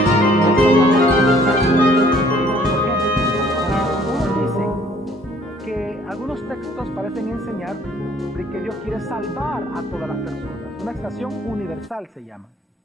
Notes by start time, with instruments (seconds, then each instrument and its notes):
Already playing: woodwind section F4 D#5
0.04 tuba G#2, euphonium F4, trumpet section A#4, piccolo A#5, glockenspiel A#5, concert bass drum, snare
0.21 french horn section F3 C4 D#4, woodwind section G4, trumpet section C5, piccolo C6, glockenspiel C6
0.39 trombone section D#3 F3, french horn section F3 C4 D#4, trumpet section A#4, piccolo A#5, glockenspiel A#5
0.56 tuba F2, woodwind section G#4 C5, euphonium G#4, trumpet section C5, piccolo C6, glockenspiel C6, concert bass drum, snare, crash
0.73 french horn section G#3 C4 G#4, trumpet section C#5, glockenspiel C#6, piccolo C#6
0.91 trombone section C3 G#3, french horn section G#3 C4 G#4, trumpet section D#5, glockenspiel D#6, piccolo D#6, snare
0.99 trumpet section F5, glockenspiel F6, piccolo F6
1.08 tuba C2, euphonium G4, trumpet section G5, glockenspiel G6, piccolo G6, concert bass drum, snare
1.25 french horn section G#3 C4 G#4, trumpet section F5, glockenspiel F6, piccolo F6
1.42 trombone section C3 G#3, french horn section G#3 C4 G#4, trumpet section F5, glockenspiel F6, piccolo F6
1.50 glockenspiel G6, piccolo G6
1.55 trumpet section G5
1.60 tuba F2, woodwind section G#4 C5, trumpet section G#5, glockenspiel G#6, piccolo G#6, concert bass drum, snare
1.77 french horn section G#3 C4 G#4, trumpet section D#5, glockenspiel D#6, piccolo D#6
1.94 trombone section C3 G#3, french horn section G#3 C4 G#4, trumpet section F5, glockenspiel F6, piccolo F6, snare
2.02 trumpet section D#5, glockenspiel D#6, piccolo D#6
2.12 tuba C2, euphonium F4, trumpet section C#5, glockenspiel C#6, piccolo C#6, concert bass drum, snare
2.30 french horn section G#3 C4 G#4, trumpet section C5, glockenspiel C6, piccolo C6
2.47 trombone section C3 G#3, french horn section G#3 C4 G#4, trumpet section C5, glockenspiel C6, piccolo C6
2.55 trumpet section C#5, glockenspiel C#6, piccolo C#6
2.63 tuba D#2, euphonium C4, woodwind section G#4 C5, trumpet section D#5, piccolo D#6, glockenspiel D#6, concert bass drum, snare, crash
2.83 french horn section G#3 C4 G#4
2.99 trombone section C3 G#3, french horn section G#3 C4 G#4, snare
3.16 tuba D#2, trombone section C3, concert bass drum, snare
3.34 trombone section C#3, french horn section G#3 C4 G#4
3.51 trombone section D#3, french horn section G#3 C4 G#4
3.60 trombone section F3
3.67 tuba D#2, trombone section G3, woodwind section G4 A#4, concert bass drum, snare
3.84 trombone section D#3, french horn section G3 A#3 A#4
4.01 trombone section D#3, french horn section G3 A#3 A#4
4.11 trombone section F3
4.19 tuba A#1, trombone section G3, concert bass drum, snare
4.37 french horn section G3 A#3 A#4
4.54 french horn section G3 A#3 A#4, trombone section G#3
4.71 tuba G#1, euphonium G#3, concert bass drum
4.88 french horn section G#3 C4 D#4, euphonium C4, trumpet section G#4
5.06 french horn section G#3 C4 D#4, trumpet section G#4, snare
5.23 tuba D#2, euphonium A#3, woodwind section D#4, concert bass drum
5.40 french horn section G#3 C4 D#4, woodwind section F4, trumpet section G#4
5.57 french horn section G#3 C4 D#4, woodwind section D#4, trumpet section G#4, snare
5.76 tuba G#1, euphonium G#3, concert bass drum
5.92 french horn section G#3 C4 D#4, trumpet section G#4
6.09 french horn section G#3 C4 D#4, euphonium A#3, trumpet section G#4, snare
6.28 tuba D#2, euphonium G#3, woodwind section F4, concert bass drum
6.44 french horn section G#3 C4 D#4, euphonium A#3, trumpet section G#4
6.62 french horn section G#3 C4 D#4, trumpet section G#4, snare
6.80 tuba C2, euphonium C4, woodwind section D#4, concert bass drum
6.97 french horn section G3 C4 D#4, euphonium D#4, trumpet section D#5
7.14 french horn section G3 C4 D#4, trumpet section D#5, snare
7.31 tuba G1, euphonium A#3, woodwind section G4, concert bass drum
7.49 french horn section G3 C4 D#4, euphonium C4, trumpet section D#5
7.66 french horn section G3 C4 D#4, trumpet section D#5, snare
7.83 tuba C#2, euphonium F4, woodwind section F4, concert bass drum
8.00 french horn section F3 F4 G#4, trumpet section C#5
8.18 french horn section F3 F4 G#4, trumpet section C#5, snare
8.35 tuba G#1, woodwind section G#4, concert bass drum
8.52 french horn section F3 F4 G#4, woodwind section C5, trumpet section C#5
8.69 french horn section F3 F4 G#4, woodwind section A#4, trumpet section C#5, snare
8.87 tuba C2, euphonium G#3, woodwind section G#4, concert bass drum
9.04 french horn section G#3 D#4 G#4, euphonium C4, trumpet section D#5
9.22 french horn section G#3 D#4 G#4, trumpet section D#5, snare
9.39 tuba C2, euphonium A#3, woodwind section G4, concert bass drum
9.57 french horn section G#3 D#4 G#4, trumpet section D#5
9.74 french horn section G#3 D#4 G#4, trumpet section D#5, snare
9.91 tuba C#2, euphonium G#3, woodwind section F4, concert bass drum
10.08 french horn section G#3 C#4 G#4, euphonium D#4, trumpet section F5
10.26 french horn section G#3 C#4 G#4, euphonium C#4, trumpet section F5, snare
10.35 euphonium C4
10.42 tuba D#2, euphonium A#3, woodwind section D#4, concert bass drum
10.61 french horn section G3 C#4 D#4, trumpet section D#5
10.76 french horn section G3 C#4 D#4, euphonium A#3, trumpet section D#5, snare
10.95 tuba G#2, euphonium G#3, woodwind section C4, concert bass drum
11.13 french horn section G#3 C4 D#4, trumpet section D#5
11.29 french horn section G#3 C4 D#4, trumpet section D#5, snare
11.47 tuba D#2, concert bass drum
11.65 french horn section G#3 C4 D#4, trumpet section D#5
11.82 french horn section G#3 C4 D#4, trumpet section D#5, snare